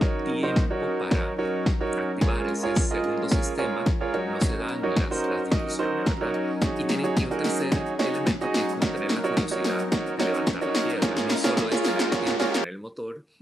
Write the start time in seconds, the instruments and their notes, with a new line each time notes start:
Already playing: supersaw synth F#3 C#4 D#4
0.01 grand piano D#4 F#4 A#4 C#5, supersaw synth A#4, kick, snare
0.43 grand piano D#4 F#4 A#4 C5
0.56 kick, snare
0.70 grand piano D#4 F#4 A#4 C#5
1.11 grand piano D#4 F#4 A#4 C#5, kick, snare
1.38 grand piano D#4 F#4 A#4 C#5
1.66 kick, snare
1.81 grand piano D#4 F#4 A#4 C#5
2.21 supersaw synth G#3 F4 A#4, grand piano F4 G#4 A#4 C#5, kick, snare, closed hi-hat
2.48 closed hi-hat
2.63 grand piano F4 G#4 A#4 C#5
2.76 kick, snare, closed hi-hat
2.91 grand piano F4 G#4 A#4 D#5
3.04 closed hi-hat
3.31 grand piano F4 G#4 A#4 C#5, kick, snare, closed hi-hat
3.59 grand piano F4 G#4 A#4 C#5, closed hi-hat
3.86 kick, snare, closed hi-hat
4.01 grand piano F4 G#4 A#4 C#5
4.14 supersaw synth F#3 D#4, grand piano D#4 F#4 A#4 C#5, closed hi-hat
4.41 kick, snare, closed hi-hat
4.69 closed hi-hat
4.83 grand piano D#4 F#4 A#4 C#5
4.96 kick, snare, closed hi-hat
5.11 grand piano D#4 F#4 A#4 C5
5.24 closed hi-hat
5.51 grand piano D#4 F#4 A#4 D#5, kick, snare, closed hi-hat
5.79 grand piano D#4 F#4 A#4 C5, closed hi-hat
6.06 grand piano A#5, kick, snare, closed hi-hat
6.21 grand piano D#4 F#4 A#4 C#5
6.34 grand piano D#5, closed hi-hat
6.61 grand piano D#4 F#4 G#4 C#5, supersaw synth G#4, kick, snare, closed hi-hat, riser, shaker
6.76 shaker
6.89 snare, open hi-hat, shaker
7.04 grand piano D#4 F#4 G#4 C#5, shaker
7.17 kick, snare, closed hi-hat, shaker
7.31 grand piano D#4 F#4 G#4 A#4, shaker
7.44 snare, open hi-hat, shaker
7.59 shaker
7.71 grand piano D#4 F#4 G#4 C#5, kick, snare, closed hi-hat, shaker
7.86 shaker
7.99 grand piano D#4 F#4 G#4 C#5, snare, open hi-hat, shaker
8.14 shaker
8.27 kick, snare, closed hi-hat, shaker
8.41 grand piano D#4 F#4 G#4 D#5, shaker
8.54 snare, open hi-hat, shaker
8.69 shaker
8.82 grand piano D#4 F#4 A#4 C#5, supersaw synth A#4, kick, snare, closed hi-hat, shaker
8.96 shaker
9.09 snare, open hi-hat, shaker
9.24 grand piano D#4 F#4 A#4 C#5, shaker
9.37 kick, snare, closed hi-hat, shaker
9.51 grand piano D#4 F#4 A#4 C#5, shaker
9.64 snare, open hi-hat, shaker
9.79 shaker
9.92 grand piano D#4 F#4 A#4 C#5, kick, snare, closed hi-hat, shaker
10.06 shaker
10.19 grand piano D#4 F#4 A#4 C#5, snare, open hi-hat, shaker
10.34 shaker
10.47 kick, snare, closed hi-hat, shaker
10.61 grand piano D#4 F#4 A#4 C#5, shaker
10.75 snare, open hi-hat, shaker
10.89 shaker
11.02 supersaw synth G#3 C#4 F4, grand piano F4 G#4 A#4 C#5, kick, snare, closed hi-hat, shaker
11.17 snare, shaker
11.29 snare, open hi-hat, shaker
11.44 grand piano F4 G#4 A#4 C#5, snare, shaker
11.57 kick, snare, closed hi-hat, shaker
11.71 grand piano F4 G#4 A#4 C#5, snare, shaker
11.85 snare, open hi-hat, shaker
11.99 snare, shaker
12.12 grand piano F4 G#4 A#4 C#5, kick, snare, closed hi-hat, shaker
12.27 snare, shaker
12.39 grand piano F4 G#4 A#4 C#5, snare, open hi-hat, shaker
12.54 snare, shaker